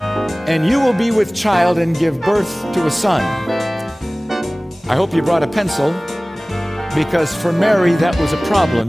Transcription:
Already playing: upright bass G#1, hollow-body jazz guitar G#2 F#3 A#3 C4, saxophone section C4 F#4 A#4 D#5, trumpet section A#4 C5 F#5 G#5
0.15 grand piano A#3 C4 D#4 F#4 G#4
0.28 upright bass D#2, hollow-body jazz guitar G#2 F#3 A#3 C4, saxophone section A#3 D#4 F#4 C5, closed hi-hat
0.69 upright bass D#2, hollow-body jazz guitar G#2 F#3 A#3 C4, kick, open hi-hat
1.11 upright bass F2, hollow-body jazz guitar G#2 F#3 A#3 C4, closed hi-hat
1.39 open hi-hat
1.52 upright bass A#1, hollow-body jazz guitar A#3 D4 A4 C5, grand piano A#3 C4 D4 F4 A4, trumpet section A#4 C5 D5 A5, kick, open hi-hat
1.94 hollow-body jazz guitar A#3 D4 A4 C5, closed hi-hat
2.21 saxophone section F3 C4 D4 A4, trumpet section A#4 C5 D5 A5, muted upright bass stroke
2.35 upright bass F1, saxophone section F3 C4 D4 A#4, hollow-body jazz guitar A#3 D4 A4 C5, kick, open hi-hat
2.63 grand piano A#3 C4 D4 F4 A#4
2.75 hollow-body jazz guitar A#3 D4 A4 C5, trumpet section A#4 C5 D5 F5, closed hi-hat
3.17 upright bass A1, hollow-body jazz guitar A2 G3 C4 E4, saxophone section A3 E4 G4 C5, trumpet section A4 C5 E5 G5, kick, open hi-hat
3.46 grand piano A3 C4 E4 G4 B4, saxophone section C4 G4 A4 E5
3.59 hollow-body jazz guitar A2 G3 C4 E4, closed hi-hat
3.87 upright bass D#2, open hi-hat
4.01 upright bass D2, hollow-body jazz guitar D3 C4 F#4 A#4, kick, open hi-hat
4.29 grand piano A#3 D4 F4 F#4 D5, trumpet section A#4 C5 D5 F#5
4.42 upright bass F#1, hollow-body jazz guitar D3 C4 F#4 A#4, closed hi-hat
4.71 open hi-hat
4.83 upright bass G1, hollow-body jazz guitar G3 A#3 F4 A4, kick, open hi-hat
5.13 grand piano A#3 D4 F4 G4 A4
5.26 hollow-body jazz guitar G3 A#3 F4 A4, closed hi-hat
5.53 saxophone section F3 A#3 D4 A4, open hi-hat
5.67 upright bass D2, saxophone section F3 D4 A4 A#4, hollow-body jazz guitar G3 A#3 F4 A4, trumpet section A4 A#4 F5 G5, kick, open hi-hat
6.08 hollow-body jazz guitar G3 A#3 F4 A4, closed hi-hat
6.35 upright bass G#1, saxophone section F3 A3 D4 A#4, open hi-hat
6.48 upright bass G1, saxophone section F3 A#3 D4 A4, hollow-body jazz guitar G3 A#3 F4 A4, kick, open hi-hat
6.77 trumpet section A4 A#4 F5 G5
6.89 saxophone section F3 A3 D4 A#4, hollow-body jazz guitar G3 A#3 F4 A4, closed hi-hat
7.17 upright bass A1, saxophone section A3 D4 F4 C5, open hi-hat
7.30 upright bass A#1, hollow-body jazz guitar A#2 F#3 G#3 D4, trombone section F#3 G#3 D4, saxophone section G#3 F#4 C#5 D5, kick, open hi-hat
7.58 trombone section D3 F#3 A#3, saxophone section G#3 D4 F#4 A#4, grand piano A#3 C#4 D4 F#4 G#4, trumpet section G#4 A#4 D5 F#5
7.72 hollow-body jazz guitar A#2 F#3 G#3 D4, trombone section F#3 G#3 D4, high tom
7.76 saxophone section G#3 D4 F#4 C#5
7.85 high tom
7.99 upright bass E2, high tom
8.13 upright bass D#2, hollow-body jazz guitar D#3 A#3 C4 G4, trombone section G3 A#3 D4, kick, crash
8.17 saxophone section C4 G4 A#4 D5
8.41 grand piano A#3 C4 D#4 F4 G4
8.54 upright bass F2, trombone section C3 G3 C4, hollow-body jazz guitar D#3 A#3 C4 G4, saxophone section A#3 D#4 G4 C5, kick, hi-hat pedal, ride

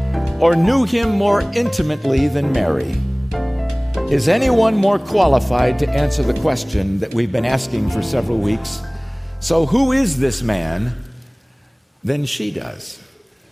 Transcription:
Already playing: upright bass C2, upright piano A#4 E5
0.14 upright piano E3 G3 A#3 D4 G5
0.27 upright bass D2, kick, hi-hat pedal, ride
0.51 upright piano G5, ride
0.64 upright bass E2, upright piano A5, kick
1.02 upright bass F2, upright piano A4 F5, kick, ride
1.27 upright piano E3 G3 A3 E5
1.31 upright piano C4
1.40 upright bass G2, kick, hi-hat pedal, ride
1.65 upright piano C5, ride
1.78 upright bass A2, kick, hi-hat pedal, ride
2.04 upright piano E5, ride
2.17 upright bass F2, upright piano A4 F5, kick, ride
2.42 upright piano E3 G3 A3 C4
2.54 upright bass E2, kick, hi-hat pedal, ride
2.80 ride
2.93 upright bass C2, kick, ride
3.31 upright bass A#1, upright piano D3 F3 A3 C4 D5 F5, kick, ride
3.59 upright piano E5
3.69 hi-hat pedal, ride
3.94 upright piano E3 G3 A3 C4 C5, ride
3.98 upright piano G4
4.07 upright bass A1, hi-hat pedal
4.35 upright piano F#4 D5
4.45 upright bass D2, upright piano E3 F#3 A3, kick, ride
4.49 upright piano C4
4.83 hi-hat pedal, ride
5.08 upright piano F3 G3 A#3 E4, ride
5.21 upright bass C2, ride
5.59 upright bass A#1, upright piano F3 A3 C4 D4, kick, ride
5.63 upright piano D5 F5
5.88 upright piano E5
5.98 upright piano A4 D5, hi-hat pedal, ride
6.23 upright piano G3 A3 C4 E4, ride
6.36 upright bass A1, hi-hat pedal, ride
6.61 ride
6.73 upright bass D2, kick, ride
7.11 ride
7.37 upright piano G3 A#3 D4 F4
7.49 upright bass C2, hi-hat pedal, ride
7.75 upright piano F2, ride
7.84 upright bass F1, upright piano F3, kick, crash
7.90 upright piano A3 F5
8.01 upright piano E3
8.12 cymbal swell
8.26 upright piano G4
8.34 upright piano C5
8.43 upright piano E5
8.52 upright piano G5
8.62 upright piano C6
8.72 upright piano E6
8.84 upright piano G6

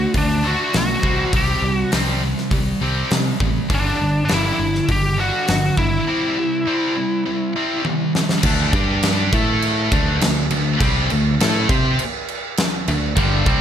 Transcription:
Already playing: distorted electric guitar D3 A3, lead electric guitar F#4
0.14 picked electric bass D2, distorted electric guitar D3 A3, lead electric guitar D4, kick, open hi-hat
0.44 distorted electric guitar D3 A3 D4, lead electric guitar F#4
0.73 picked electric bass B1, distorted electric guitar D3 A3, snare, open hi-hat
0.78 lead electric guitar F#4
1.03 picked electric bass C2, distorted electric guitar C3 G3 C4, kick
1.33 picked electric bass C2, distorted electric guitar C3 G3 C4, lead electric guitar G4, kick, open hi-hat
1.62 picked electric bass C2, distorted electric guitar C3 G3
1.76 lead electric guitar F#4
1.92 picked electric bass C2, distorted electric guitar C3 G3 C4, snare, open hi-hat
2.23 distorted electric guitar C3 G3
2.38 snare
2.51 picked electric bass C2, distorted electric guitar C3 G3, kick, open hi-hat
2.81 picked electric bass C2, distorted electric guitar C3 G3 C4
3.11 distorted electric guitar C3 G3, picked electric bass C3, snare, open hi-hat
3.40 picked electric bass A1, distorted electric guitar C3 G3, kick
3.70 picked electric bass G1, distorted electric guitar G2 D3 G3, kick, open hi-hat
3.75 lead electric guitar D4
4.00 picked electric bass G1, distorted electric guitar G2 D3
4.25 lead electric guitar D4, open hi-hat
4.29 picked electric bass G1, distorted electric guitar G2 D3 G3, snare
4.34 lead electric guitar E4
4.59 picked electric bass G1, distorted electric guitar G2 D3
4.75 snare
4.89 picked electric bass G1, distorted electric guitar G2 D3, lead electric guitar G4, kick, open hi-hat
5.18 distorted electric guitar G2 D3 G3, lead electric guitar F#4
5.48 picked electric bass G1, distorted electric guitar G2 D3, snare, open hi-hat
5.77 picked electric bass G1, distorted electric guitar G2 D3, lead electric guitar E4, kick
6.07 distorted electric guitar C3 G3 C4
6.39 distorted electric guitar C3 G3
6.67 distorted electric guitar C3 G3 C4
6.97 distorted electric guitar C3 G3
7.26 distorted electric guitar C3 G3
7.56 distorted electric guitar C3 G3 C4
7.85 distorted electric guitar C3 G3, high tom
8.15 distorted electric guitar C3 G3, snare
8.29 snare
8.43 picked electric bass D2, distorted electric guitar D3 A3 D4, kick, crash
8.73 picked electric bass G2, distorted electric guitar G3 D4 G4, kick, crash
9.03 snare, crash
9.33 picked electric bass A2, distorted electric guitar A3 E4 A4, kick, crash
9.62 crash
9.92 picked electric bass D2, distorted electric guitar D3 A3 D4, kick, crash
10.21 picked electric bass D2, distorted electric guitar D3 A3, snare, crash
10.51 picked electric bass D2, distorted electric guitar D3 A3, crash
10.80 picked electric bass C2, distorted electric guitar C3 G3 C4, kick, crash
11.10 picked electric bass D2, distorted electric guitar D3 A3, crash
11.40 picked electric bass A2, distorted electric guitar A3 E4 A4, snare, crash
11.69 picked electric bass C3, distorted electric guitar C4 G4 C5, kick, crash
11.99 crash
12.28 crash
12.57 snare, crash
12.88 picked electric bass D2, distorted electric guitar D3 A3, crash
13.17 picked electric bass G1, distorted electric guitar G2 D3 G3, kick, crash
13.46 picked electric bass C2, distorted electric guitar C3 G3 C4, kick, crash

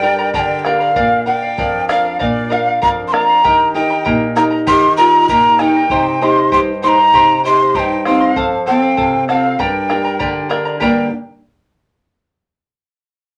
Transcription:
Already playing: nylon-string guitar G2, pan flute D5, quena G5
0.02 nylon-string guitar D4 G4 A#4, charango A#4 D5 G5 A#5
0.19 charango A#4 D5 A#5
0.33 nylon-string guitar D3, charango G4 A#4 D5 G5 A#5, quena A5, bombo low
0.39 quena G5
0.59 quena G5
0.64 nylon-string guitar D4 G4 A#4, charango A#4 D5 G5 A#5, quena F5, bombo rim
0.80 charango A#4 D5 A#5
0.96 nylon-string guitar A#2, charango A#4 D5 F5, bombo low
1.26 nylon-string guitar D4 F4 A#4, charango A#4 D5 F5, quena G5
1.42 charango D5 F5
1.58 nylon-string guitar F2, charango A#4 D5 F5, bombo low
1.89 nylon-string guitar D4 F4 A#4, charango A#4 D5 F5, quena F5, bombo rim
2.04 charango D5 F5
2.19 nylon-string guitar A#2, charango A#4 D5 F5, quena D#5, bombo low
2.26 quena D5
2.50 nylon-string guitar D4 F4 A#4, charango A#4 D5 F5, quena F5
2.65 charango D5 F5
2.82 nylon-string guitar F2, charango A#4 D5 F5, quena A#5, bombo low
3.08 quena C6
3.12 nylon-string guitar D4 F4 A#4, charango A#4 D5 F5, quena A#5, bombo rim
3.29 charango D5 F5
3.44 nylon-string guitar D#3, charango G4 A#4 D#5 G5 A#5, bombo low
3.74 nylon-string guitar D#4 G4 A#4, charango A#4 D#5 G5 A#5, quena G5
3.90 charango A#4 D#5 A#5
4.05 nylon-string guitar A#2, charango G4 A#4 D#5 G5 A#5, bombo low
4.35 nylon-string guitar D#4 G4 A#4, charango A#4 D#5 G5 A#5, quena A#5, bombo rim
4.51 charango A#4 D#5 A#5
4.67 nylon-string guitar D#3, charango G4 A#4 D#5 G5 A#5, pan flute G4, quena C6, bombo low
4.97 nylon-string guitar D#4 G4 A#4, pan flute F4, charango A#4 D#5 G5 A#5, quena A#5
5.14 charango A#4 D#5 A#5
5.29 nylon-string guitar A#2, pan flute D#4, charango G4 A#4 D#5 G5 A#5, quena A#5, bombo low
5.59 nylon-string guitar D#4 G4 A#4, pan flute D#4, charango A#4 D#5 G5 A#5, quena G5, bombo rim
5.76 charango A#4 D#5 A#5
5.90 nylon-string guitar C3, charango G4 C5 D#5 G5 C6, bombo low
6.21 nylon-string guitar D#4 G4 C5, pan flute G4, charango C5 D#5 G5 C6, quena C6
6.36 charango C5 D#5 C6
6.51 nylon-string guitar G2, charango G4 C5 D#5 G5 C6, pan flute G4, quena C6, bombo low
6.82 nylon-string guitar D#4 G4 C5, pan flute D#4, charango C5 D#5 G5 C6, quena C6
6.88 quena A#5
6.98 charango C5 D#5 C6
7.13 nylon-string guitar C3, charango G4 C5 D#5 G5 C6, bombo low
7.44 nylon-string guitar D#4 G4 C5, pan flute G4, charango C5 D#5 G5 C6, quena C6
7.60 charango C5 D#5 C6
7.74 nylon-string guitar G2, pan flute D#4, charango G4 C5 D#5 G5 C6, quena A5, bombo low
7.79 quena G5
8.05 pan flute C4, nylon-string guitar D#4 G4 C5, charango C5 D#5 G5 C6, quena F5, bombo rim
8.20 charango C5 D#5 C6
8.36 nylon-string guitar F2, charango A4 C5 F5, bombo low
8.66 pan flute C4, nylon-string guitar F4 A4 C5, charango A4 C5 F5, quena G5
8.82 charango C5 F5
8.97 nylon-string guitar C3, charango A4 C5 F5, bombo low
9.28 pan flute C4, nylon-string guitar F4 A4 C5, charango A4 C5 F5, quena F#5, bombo rim
9.32 quena F5
9.43 charango C5 F5
9.59 nylon-string guitar G2, pan flute D4, charango G4 A#4 D5 G5 A#5, quena G5, bombo low
9.89 nylon-string guitar D4 G4 A#4, charango A#4 D5 G5 A#5, bombo rim
10.04 charango A#4 D5 A#5
10.19 nylon-string guitar D3, charango G4 A#4 D5 G5 A#5, bombo low
10.49 nylon-string guitar D4 G4 A#4, charango A#4 D5 G5 A#5, bombo rim
10.65 charango A#4 D5 A#5
10.80 nylon-string guitar G2 D3 A#3 D4 G4 D5, pan flute D4, charango G4 A#4 D5 G5 A#5, quena G5, bombo low

